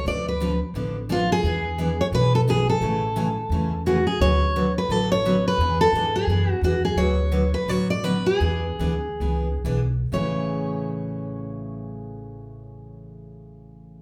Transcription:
X:1
M:4/4
L:1/16
Q:"Swing" 1/4=174
K:A
V:1 name="Steel-string acoustic guitar"
d2 B4 z6 =F2 G2- | G6 c2 B2 A2 G2 A2- | A12 F2 G2 | c6 B2 A2 c4 B2- |
B2 A4 G6 F2 G2 | c6 B2 c2 d2 B2 G2- | G12 z4 | c16- |
c16 |]
V:2 name="Steel-string acoustic guitar"
[D,=F,B,DA]2 z2 [D,F,B,DA] z3 [D,F,B,DA]2 z2 [D,F,B,DA] z3 | [E,B,DG]2 z2 [E,B,DG] z3 [E,B,DG]2 z2 [E,B,DG] z3 | [C,E,A,CG]2 z2 [C,E,A,CG] z3 [C,E,A,CG]2 z2 [C,E,A,CG] z3 | [D,F,B,FB]2 z2 [D,F,B,FB] z3 [D,F,B,FB]2 z2 [D,F,B,FB] z3 |
[E,B,DG]2 z2 [E,B,DG] z3 [E,B,DG]2 z2 [E,B,DG] z3 | [D,F,B,FB]2 z2 [D,F,B,FB] z3 [D,F,B,FB]2 z2 [D,F,B,FB] z3 | [E,B,DG]2 z2 [E,B,DG] z3 [E,B,DG]2 z2 [E,B,DG] z3 | [A,,C,E,A,CG]16- |
[A,,C,E,A,CG]16 |]
V:3 name="Upright bass" clef=bass
D,,8 A,,,8 | E,,8 B,,,8 | A,,,8 E,,8 | D,,8 A,,,8 |
E,,4 G,,4 F,,4 E,,4 | D,,8 A,,,8 | E,,4 D,,4 C,,4 B,,,4 | A,,,16- |
A,,,16 |]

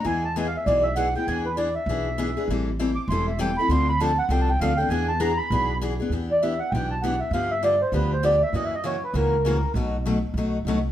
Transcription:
X:1
M:4/4
L:1/8
Q:"Swing" 1/4=198
K:Ephr
V:1 name="Accordion"
^g a (3g f e d e ^f =g | ^g B d e4- e | z3 d' c' e g b | c' b a ^f (3g a g =f g |
^g a _b =b3 z2 | [K:G] z d e f g a f e | =f e d c B c d e | (3^d e d ^c B ^A4 |
z8 |]
V:2 name="Steel-string acoustic guitar"
[E,^G,B,E^G] z [E,G,B,EG] z [E,G,B,EG] z [E,G,B,EG] [B,EG] | [E,B,D^G] z [E,B,DG] z [E,B,DG] z [E,B,DG] [B,DG] | [E,G,CEA] z [E,G,CEA] z [E,G,CEA] z [E,G,CEA] [CEA] | [D,F,CDA] z [D,F,CDA] z [D,F,CDA] z [D,F,CDA] [CDA] |
[E,B,D^G] z [E,B,DG] z [E,B,DG] z [E,B,DG] [B,DG] | [K:G] [E,B,DG] z [E,B,DG] z [E,B,DG] z [E,B,DG] z | [D,=F,B,DG] z [D,F,B,DG] z [D,F,B,DG] z [D,F,B,DG] z | [^C,E,^A,^CF] z [C,E,A,CF] z [C,E,A,CF] z [C,E,A,CF] z |
[B,,F,A,^DF] z [B,,F,A,DF] z [B,,F,A,DF] z [B,,F,A,DF] z |]
V:3 name="Upright bass" clef=bass
E,,4 B,,,4 | E,,4 B,,,4 | A,,,4 E,,,4 | D,,4 C,,2 D,,2 |
E,,4 B,,,4 | [K:G] E,,4 B,,,4 | G,,4 D,,4 | F,,4 ^C,,4 |
B,,,4 B,,,2 C,,2 |]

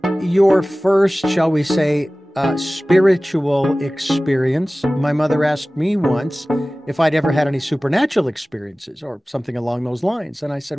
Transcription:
X:1
M:4/4
L:1/16
Q:1/4=100
K:C#m
V:1 name="Synth stab"
[F,DA]3 [F,DA] z4 [F,DA] z2 [F,DA] z4 | [E,CG]3 [E,CG] z4 [E,CG] z2 [E,CG] z4 | [C,B,A]3 [C,B,A] z4 [C,B,A] z2 [C,B,A] z4 | [E,CG]2 z12 z2 |]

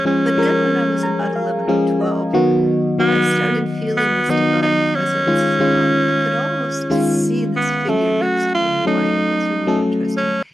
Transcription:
X:1
M:4/4
L:1/16
Q:1/4=92
K:Dbmix
V:1 name="Tenor saxophone"
D8 z8 | z2 C4 z2 C2 E2 E2 D2- | D12 z2 C2 | =A,2 G2 F2 E6 z2 D2 |]
V:2 name="FM electric piano"
z6 b a f2 f2 e4 | z16 | z16 | z16 |]
V:3 name="FM electric piano"
[F,A,DA] z [F,A,DB]4- [F,A,DB] z3 [F,A,DA]4 [E,G,CG]2- | [E,G,CG] z [E,G,CG]4- [E,G,CG] z3 [E,G,CG]4 z2 | [E,A,DF] z [E,A,DF]4- [E,A,DF] z3 [E,A,DF]4 z2 | [G,=A,D=A]4 z2 [G,A,DA]3 z2 [G,A,DA]3 z2 |]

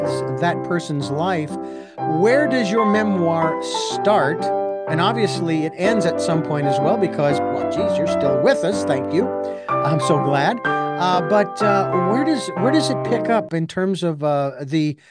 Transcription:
X:1
M:4/4
L:1/8
Q:"Swing" 1/4=124
K:C
V:1 name="Grand piano"
[EGc]6 z2 | [Gg] [Ece]2 [cgc']3 [Bb] [Aa] | [Gg] [Aa] [Gdg]4- [Gdg] z | [Ee] [DBd]2 [Gdg]3 [Ff] [Ee] |
[Dd] [Ee] [DAd]4- [DAd] z | [dd'] [cgc']3 [gd'g']4 | [ee'] [cgc']6 z |]
V:2 name="Grand piano"
C,2 [G,CE]2 G,,2 [G,CE]2 | [C,E]2 [G,CE]2 G,,2 [G,CE]2 | B,,2 [G,D]2 [C,E]2 [G,CE]2 | [G,,B,]2 [B,,D]2 [A,,C]2 [G,,B,]2 |
^F,,2 A,2 [G,,B,]2 [G,B,D]2 | [C,E]2 [G,CE]2 D,2 [G,B,F]2 | [C,E]2 [G,CE]2 [C,_E]2 [_G,A,E]2 |]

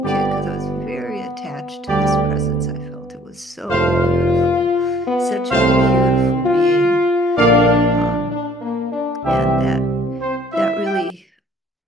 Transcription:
X:1
M:4/4
L:1/8
Q:1/4=65
K:Flyd
V:1 name="Trumpet section"
[Gd] z3 [Gd] z3 | [cf] z3 [cf] z3 | [df] z3 [Ge] z (3c e g |]
V:2 name="French horn section"
B,6- B, z | F3 B, C2 F2 | D2 (3D _B, D C2 (3C E G |]
V:3 name="Trombone section" clef=bass
[D,G,] z3 [D,G,] z3 | [A,,A,] z3 [A,,A,] z3 | [D,_B,] z3 [E,G,] z3 |]
V:4 name="Tuba" clef=bass
G,,,2 z2 D,,2 z2 | F,,,2 z2 C,,2 z2 | _B,,,2 z2 C,,2 z2 |]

